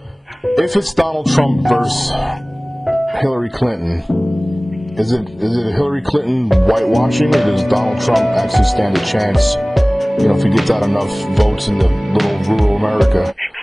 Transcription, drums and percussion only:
6.52 kick, closed hi-hat, shaker
6.76 shaker
6.95 shaker
7.33 finger snap, snare, closed hi-hat, shaker
7.58 shaker
7.76 shaker
8.16 closed hi-hat, shaker
8.38 shaker
8.56 kick, shaker
8.96 finger snap, snare, closed hi-hat, shaker
9.19 shaker
9.35 kick, shaker
9.77 kick, closed hi-hat, shaker
10.00 shaker
10.19 shaker
10.57 finger snap, snare, closed hi-hat, shaker
10.82 shaker
11.00 shaker
11.37 kick, closed hi-hat, shaker
11.62 shaker
11.80 kick, shaker
12.20 finger snap, snare, closed hi-hat, shaker
12.43 shaker
12.59 kick, shaker
13.01 kick, closed hi-hat, shaker
13.25 shaker

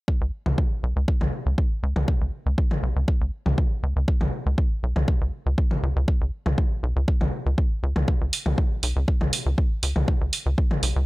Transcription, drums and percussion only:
0.08 kick
0.46 mid tom
0.58 kick
1.08 kick
1.21 mid tom
1.58 kick
1.96 mid tom
2.08 kick
2.58 kick
2.71 mid tom
3.08 kick
3.46 mid tom
3.58 kick
4.08 kick
4.21 mid tom
4.58 kick
4.96 mid tom
5.08 kick
5.58 kick
5.71 mid tom
6.08 kick
6.46 mid tom
6.58 kick
7.08 kick
7.21 mid tom
7.58 kick
7.96 mid tom
8.08 kick
8.33 open hi-hat
8.46 mid tom
8.58 kick
8.83 open hi-hat
9.08 kick
9.21 mid tom
9.33 open hi-hat
9.58 kick
9.83 open hi-hat
9.96 mid tom
10.08 kick
10.33 open hi-hat
10.58 kick
10.71 mid tom
10.83 open hi-hat

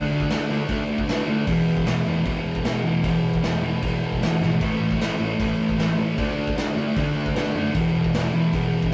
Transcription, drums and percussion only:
0.20 kick
0.30 snare, open hi-hat
0.69 kick, open hi-hat
0.98 kick
1.08 snare, open hi-hat
1.47 kick, open hi-hat
1.77 kick
1.86 snare, open hi-hat
2.25 kick, open hi-hat
2.55 kick
2.64 snare, open hi-hat
3.04 kick, open hi-hat
3.34 kick
3.43 snare, open hi-hat
3.83 kick, open hi-hat
4.12 kick
4.22 snare, open hi-hat
4.43 snare
4.61 kick, open hi-hat
4.91 kick
5.01 snare, open hi-hat
5.40 kick, open hi-hat
5.69 kick
5.79 snare, open hi-hat
6.18 kick, open hi-hat
6.47 kick
6.57 snare, open hi-hat
6.97 kick, open hi-hat
7.26 kick
7.36 snare, open hi-hat
7.74 kick, open hi-hat
8.04 kick
8.14 snare, open hi-hat
8.53 kick, open hi-hat
8.83 kick

